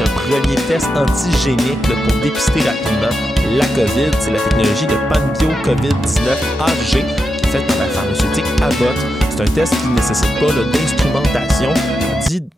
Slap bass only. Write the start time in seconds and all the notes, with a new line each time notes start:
Already playing: B1
0.44 B1
0.82 B1
1.08 B1
1.33 B1
1.58 B1
1.84 C#2
2.47 C#2
2.85 C#2
3.11 C#2
3.37 C#2
3.62 C#2
3.87 C#2
4.13 C#2
4.51 C#2
4.89 C#2
5.14 C#2
5.40 B1
5.65 C#2
5.91 C#2
6.16 D2
6.42 D2
6.67 D2
6.93 D2
7.18 D2
7.44 D2
7.69 D2
7.94 D2
8.20 D2
8.45 D2
8.71 D2
8.96 D2
9.21 D2
9.47 D2
9.72 D2
9.97 C#2
10.48 C#2
10.74 C#2
10.99 C#2
11.25 C#2
11.50 C#2
11.75 C#2
12.01 C#2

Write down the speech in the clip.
un premier test antigénique pour dépister rapidement la COVID. C'est la technologie de Panbio COVID-19 AG qui est faite par la pharmaceutique Abbott. C'est un test qui ne nécessite pas d'instrumentation, puis on dit